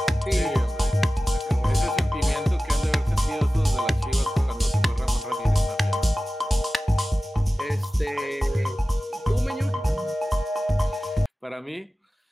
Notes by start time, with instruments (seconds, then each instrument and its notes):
Already playing: ambient pad A#4 D#5 G5
0.08 finger snap, kick, mid tom, low woodblock, shaker
0.21 closed hi-hat, high woodblock
0.31 sub bass G#1, open hi-hat, shaker
0.45 low woodblock, shaker
0.55 kick, high woodblock, shaker
0.69 shaker
0.79 sub bass F1, open hi-hat, high woodblock, low woodblock, shaker
0.93 mid tom, shaker
1.03 finger snap, kick, high woodblock, shaker
1.16 sub bass F1, closed hi-hat, low woodblock, shaker
1.27 sub bass F1, open hi-hat, high woodblock, shaker
1.40 closed hi-hat, shaker
1.50 kick, low woodblock, shaker
1.64 sub bass F1, mid tom, high woodblock, shaker
1.74 sub bass F1, open hi-hat, shaker
1.88 high woodblock, low woodblock, shaker
1.99 finger snap, kick, mid tom, shaker
2.12 high woodblock
2.22 sub bass G#1, open hi-hat, low woodblock, shaker
2.35 high woodblock, shaker
2.46 kick, shaker
2.60 closed hi-hat, low woodblock, shaker
2.70 sub bass F1, open hi-hat, high woodblock, shaker
2.83 kick, open hi-hat, shaker
2.94 finger snap, kick, high woodblock, low woodblock, shaker
3.07 sub bass F1, mid tom, shaker
3.17 sub bass F1, open hi-hat, high woodblock, shaker
3.31 low woodblock, shaker
3.41 kick, high woodblock, shaker
3.55 sub bass F1, mid tom, shaker
3.65 sub bass F1, open hi-hat, low woodblock, shaker
3.79 high woodblock, shaker
3.89 finger snap, kick, mid tom, shaker
4.02 closed hi-hat, high woodblock, low woodblock
4.13 sub bass G#1, open hi-hat, shaker
4.26 high woodblock, shaker
4.36 kick, low woodblock, shaker
4.50 high woodblock, shaker
4.60 sub bass F1, open hi-hat, shaker
4.74 mid tom, low woodblock, shaker
4.84 finger snap, kick, high woodblock, shaker
4.98 sub bass F1, closed hi-hat, shaker
5.08 sub bass F1, open hi-hat, high woodblock, low woodblock, shaker
5.21 closed hi-hat, shaker
5.32 high woodblock, shaker
5.45 sub bass F1, mid tom, low woodblock, shaker
5.56 sub bass F1, open hi-hat, high woodblock, shaker
5.69 shaker
5.79 finger snap, mid tom, low woodblock, shaker
5.93 closed hi-hat, high woodblock, shaker
6.03 sub bass G#1, open hi-hat, shaker
6.17 high woodblock, low woodblock, shaker
6.26 shaker
6.40 closed hi-hat, high woodblock, shaker
6.51 sub bass F1, open hi-hat, low woodblock, shaker
6.64 open hi-hat, high woodblock, shaker
6.75 finger snap, shaker
6.88 sub bass G#1, mid tom, low woodblock, shaker
6.98 open hi-hat, high woodblock, shaker
7.11 sub bass G1, shaker
7.22 ambient pad A#4, shaker
7.36 sub bass F1, mid tom, high woodblock, low woodblock, shaker
7.46 sub bass F1, shaker
7.60 high woodblock, shaker
7.70 mid tom, low woodblock, shaker
7.83 high woodblock
7.93 sub bass G#1, ambient pad D#5, shaker
8.07 low woodblock, shaker
8.18 high woodblock, shaker
8.31 shaker
8.41 sub bass F1, high woodblock, low woodblock, shaker
8.55 mid tom, shaker
8.65 high woodblock, shaker
8.79 sub bass F1, low woodblock, shaker
8.87 sub bass F1, ambient pad G#5, high woodblock, shaker
9.02 shaker
9.13 low woodblock, shaker
9.26 sub bass F1, mid tom, high woodblock, shaker
9.37 sub bass F1, shaker
9.50 high woodblock, low woodblock, shaker
9.60 mid tom, shaker
9.74 high woodblock
9.84 sub bass G#1, low woodblock, shaker
9.98 high woodblock, shaker
10.08 shaker
10.21 low woodblock, shaker
10.31 sub bass F1, high woodblock, shaker
10.46 shaker
10.56 high woodblock, low woodblock, shaker
10.69 sub bass F1, mid tom, shaker
10.79 sub bass F1, high woodblock, shaker
10.93 low woodblock, shaker
11.03 high woodblock, shaker
11.17 sub bass F1, mid tom, shaker